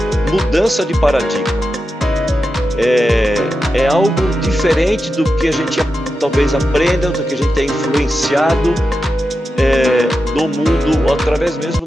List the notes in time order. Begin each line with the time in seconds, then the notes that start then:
Already playing: G#3 B3 D#4 F#4 G#4 B4 A#5
0.00 shaker
0.12 A#4, kick, shaker
0.27 cross-stick, high agogo, shaker
0.39 B4, kick, clap, low woodblock, shaker
0.54 shaker
0.66 shaker
0.81 shaker
0.93 A#4, kick, high agogo, shaker
1.08 cross-stick, shaker
1.20 G#3 D#4 F#4 A#4 C#5, high agogo, shaker
1.35 cross-stick, shaker
1.47 kick, clap, low woodblock, shaker
1.62 high agogo, shaker
1.74 cross-stick, shaker
1.88 shaker
2.01 C#3 E3 C#4 D#4 E4 B4 D#5, kick, high agogo, shaker
2.16 shaker
2.28 C#5, kick, shaker
2.43 cross-stick, high agogo, shaker
2.55 B4, kick, clap, low woodblock, shaker
2.70 shaker
2.82 G#4, cross-stick, shaker
2.97 shaker
3.09 kick, high agogo, shaker
3.25 cross-stick, shaker
3.36 C#3 C#4 D#4 E4 F#4, high agogo, shaker
3.51 cross-stick, shaker
3.63 D#5 F#5, kick, clap, low woodblock, shaker
3.78 C#5 E5, high agogo, shaker
3.90 B4 D#5, shaker
4.05 G#4 B4, shaker
4.16 C3 D#3 C4 D4 D#4 G4 A#4 D5, kick, high agogo, shaker
4.32 shaker
4.44 A#4, kick, shaker
4.59 cross-stick, high agogo, shaker
4.71 C5, kick, clap, low woodblock, shaker
4.86 shaker
4.98 shaker
5.13 shaker
5.25 A#4, kick, high agogo, shaker
5.41 cross-stick, shaker
5.52 C3 C4 D4 D#4 A#4, high agogo, shaker
5.67 cross-stick, shaker
5.79 kick, clap, low woodblock, shaker
5.94 high agogo, shaker
6.06 cross-stick, shaker
6.21 shaker
6.33 C3 C4 D4 D#4 G4 A#4, kick, high agogo, shaker
6.48 shaker
6.60 A#4, kick, shaker
6.76 cross-stick, high agogo, shaker
6.87 C5, kick, clap, low woodblock, shaker
7.03 shaker
7.14 cross-stick, shaker
7.29 shaker
7.42 A#4, kick, high agogo, shaker
7.57 cross-stick, shaker
7.68 C3 C4 D4 D#4 G4, high agogo, shaker
7.83 cross-stick, shaker
7.95 kick, clap, low woodblock, shaker
8.11 high agogo, shaker
8.22 C3 C4 D4 D#4 A#4, shaker
8.37 shaker
8.49 G#3 B3 D#4 F#4 G#4 B4 A#5, kick, high agogo, shaker
8.64 shaker
8.76 A#4, kick, shaker
8.92 cross-stick, high agogo, shaker
9.03 kick, clap, low woodblock, shaker
9.19 shaker
9.31 shaker
9.45 shaker
9.58 A#4, kick, high agogo, shaker
9.73 cross-stick, shaker
9.84 G#3 B3 D#4 F#4 A#4, high agogo, shaker
10.00 cross-stick, shaker
10.12 kick, clap, low woodblock, shaker
10.27 high agogo, shaker
10.39 cross-stick, shaker
10.53 shaker
10.66 C#3 E3 B3 C#4 D#4 E4 G#4 D#5, kick, high agogo, shaker
10.81 shaker
10.93 A#4, kick, shaker
11.08 cross-stick, high agogo, shaker
11.20 kick, clap, low woodblock, shaker
11.35 shaker
11.47 B4, cross-stick, shaker
11.62 shaker
11.74 kick, high agogo, shaker